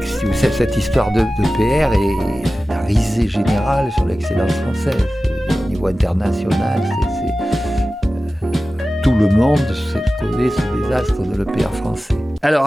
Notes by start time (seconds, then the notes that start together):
Already playing: A#1 G#3 C4 D4 F4 A#4
0.18 C#5, closed hi-hat
0.29 A#1 C3 G#3 D4 F4
0.42 A#2 G#3 C4 D4, snare, closed hi-hat, tambourine
0.68 closed hi-hat
0.93 F#5, kick, closed hi-hat
1.19 A#1 G#5, kick, closed hi-hat
1.43 A#2 G#3 C4 D4 F4 A#5, snare, closed hi-hat, tambourine
1.70 closed hi-hat
1.95 kick, closed hi-hat
2.07 A#1
2.18 G#3 C4 D4 F4, closed hi-hat
2.32 A#1
2.44 A#1 A#2 G#3 C4 D4, snare, closed hi-hat, tambourine
2.58 D2
2.69 G#3 C4 D4 F4, closed hi-hat
2.95 G#1 G#3 C4 D4 F4, kick, closed hi-hat
3.09 A#1
3.21 A#1, kick, closed hi-hat
3.34 G#3 C4 D4 F4
3.45 A#1 A#2 G#3 C4 D4 G#5, snare, closed hi-hat, tambourine
3.59 A#1 G#3 C4 D4 F4
3.73 closed hi-hat
3.97 D#2 G3 A#3 C#4 F4, kick, closed hi-hat
4.24 D#5, closed hi-hat
4.35 D#2 G3 A#3 C#4 F4 C#5
4.47 D#3 G3 C#4 F4, snare, closed hi-hat, tambourine
4.63 A#4
4.74 closed hi-hat
4.99 G#1 C5, kick, closed hi-hat
5.24 G#1, kick, closed hi-hat
5.48 F#3 G#3 A#3 C4 D#4 F#4 A#4, snare, closed hi-hat, tambourine
5.75 closed hi-hat
6.00 D#2, kick, closed hi-hat
6.12 D#2
6.24 G3 A#3 C#4 F4, closed hi-hat
6.38 D#2
6.50 D#2 D#3 G3 C#4 F4 G5, snare, closed hi-hat, tambourine
6.64 G2
6.75 G3 A#3 C#4 F4 G5, closed hi-hat
6.92 A#5
7.02 A#1 G#3 C4 D4 F4 F5, kick, closed hi-hat
7.14 A#1
7.27 A#1, closed hi-hat
7.39 G#3 C4 D4 F4
7.52 A#1 A#2 G#3 C4 D4, snare, closed hi-hat, tambourine
7.64 A#1 G#3 C4 D4 F4
7.78 kick, closed hi-hat
8.02 D#2 G3 A#3 C#4 F4, kick, closed hi-hat
8.29 closed hi-hat
8.41 D#2 G3 A#3 C#4 F4
8.53 D#3 G3 C#4 F4, snare, closed hi-hat, tambourine
8.79 D#5, closed hi-hat
9.05 kick, closed hi-hat
9.19 snare
9.30 D#2, closed hi-hat
9.55 D#3 G3 A#3 C#4 F4 C#5, snare, closed hi-hat, tambourine
9.69 A#4
9.82 closed hi-hat
9.95 D#5
10.07 G#1, kick, closed hi-hat
10.19 G#1 G#4
10.31 A#3 C4 D#4 F#4, closed hi-hat
10.45 G#1, snare
10.57 G#1 G#3 C4 F#4 G#4 A#4, snare, closed hi-hat, tambourine
10.70 C2
10.82 A#3 C4 D#4 F#4, closed hi-hat
11.08 F#1 A#3 C4 D#4 F#4, kick, closed hi-hat
11.22 G#1, snare
11.33 G#1, closed hi-hat
11.46 A#3 C4 D#4 F#4
11.59 G#1 G#3 C4 F#4 A#4, snare, closed hi-hat, tambourine
11.72 G#1 A#3 C4 D#4 F#4
11.85 closed hi-hat
12.10 D#2 A#3 C#4 F4 G4, kick, closed hi-hat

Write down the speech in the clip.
cette histoire de, PR est la risée générale sur l'excellence française. Dire, au niveau international, c'est tout le monde connaît ce désastre de l'EPR français. Alors